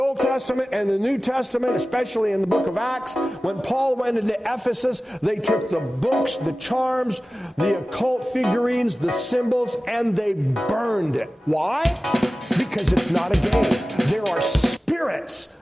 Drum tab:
HH |----------------|----------------|----------------|----------------|
SD |----------------|----------------|----------------|----------------|
BD |----------------|----------------|----------------|----------------|

HH |----------------|----------------|----------------|----------------|
SD |----------------|----------------|----------------|----------------|
BD |----------------|----------------|----------------|----------------|

HH |xxx-x-o-x-x-x-x-|x-x-x-x-x-x-x-x-|
SD |---oo--o----ooo-|-o-oo--o------oo|
BD |o----------o----|o-o----------o--|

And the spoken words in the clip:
Old Testament and the New Testament, especially in the book of Acts, when Paul went into Ephesus, they took the books, the charms, the occult figurines, the symbols, and they burned it. Why? Because it's not a game. There are spirits